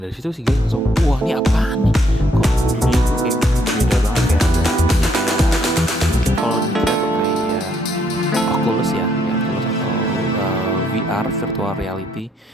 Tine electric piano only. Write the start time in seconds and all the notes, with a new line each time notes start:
0.47 A3 C4 E4 A4
0.72 A3 C4 E4 A4
1.21 A3 C4 E4 A4
2.44 B3 D#4 F#4 A4
2.82 B3 D#4 F#4 A4
2.93 B3 D#4 F#4 B4
4.41 B3 E4 G4 B4
4.65 B3 E4 G4 B4
5.14 B3 E4 G4 B4
6.37 A3 D4 F4 A4
6.75 A3 D4 F4 A4
6.87 A3 D4 F4 A4
8.32 A3 C4 E4
8.37 A4